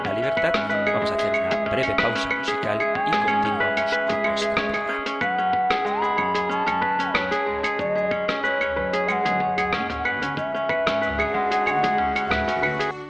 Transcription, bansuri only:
0.05 E5 F#5
0.70 E5
0.74 D#5
1.01 E5
2.63 E5
2.95 G#5
3.59 E5
5.22 F#5
5.86 B5
6.51 A5
7.15 C#5
7.79 D#5
8.44 C#5
9.08 F#5 G#5
10.38 E5
11.34 F#5
11.66 G#5
11.71 F#5
12.31 E5

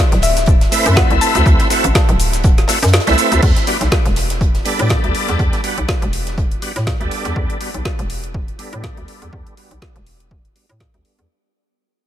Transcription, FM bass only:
0.12 D1
0.86 F#2
1.10 C2
1.35 D2
1.46 D2
1.84 A1
2.09 D1
2.83 F#2
3.07 C2
3.32 D2
3.43 E2
3.81 B1
4.05 E1
4.79 A2
5.04 D2
5.28 E2
5.39 E2
5.78 B1
6.02 E1
6.76 A2
7.01 D2
7.25 E2
7.36 E2
7.74 B1
7.99 E1
8.73 A2
8.97 D2
9.22 E2
9.33 E2
9.71 B1
9.96 E1
10.69 A2
10.94 D2
11.19 E2

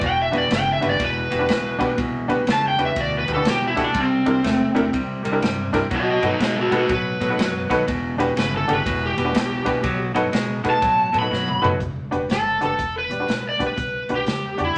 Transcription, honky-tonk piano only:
0.32 D4 F#4 G4 B4
0.81 D4 F#4 G4 B4
1.31 G4 B4
1.39 D4 F#4 G4 B4
1.79 D4 F#4 G4 B4
2.28 D4 F#4 G4 B4
2.78 D4 F#4 G4 B4
3.27 G4 B4
3.36 D4 F#4 G4 B4
3.76 D4 F#4 G4 A4
4.26 D4 E4 G4 A#4
4.75 D4 E4 G4 A#4
5.23 G4 A#4
5.32 D4 E4 G4 A#4
5.73 D4 E4 G4 A#4
6.23 D#4 F#4 A4 B4
6.71 D#4 F#4 A4 B4
7.21 A4 B4
7.30 D#4 F#4 A4 B4
7.70 D#4 F#4 A4 B4
8.18 D4 F#4 G4 B4
8.68 D4 F#4 G4 A4
9.17 G4 B4
9.25 D4 F#4 G4 B4
9.65 D4 F#4 G4 B4
10.15 D#4 F#4 A4 B4
10.64 D#4 F#4 A4 B4
11.13 A4 B4
11.21 D#4 F#4 A4 B4
11.62 D#4 F#4 A4 B4
12.11 D4 F#4 G4 B4
12.61 D4 F#4 G4 B4
13.10 G4 D5
13.20 D4 F#4 G4 B4
13.59 D4 F#4 G4 B4
14.10 D4 F#4 G4 B4
14.58 D4 F#4 G4 D5

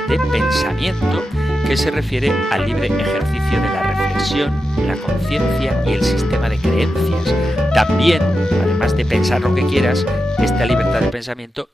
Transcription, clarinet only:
4.77 B4
5.08 D5
5.24 E5
5.71 D5
5.86 B4
6.18 A4
6.64 G4
6.95 G4
7.25 C5
7.56 D5
7.71 E5
8.19 D5
8.34 B4
8.65 A4
9.13 F#4
9.44 F#4
9.76 A4
10.06 D5
10.37 F#5
10.69 E5
11.00 D5

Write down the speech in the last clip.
de pensamiento, que se refiere al libre ejercicio de la reflexión, la conciencia y el sistema de creencias. También, además de pensar lo que quieras, esta libertad de pensamiento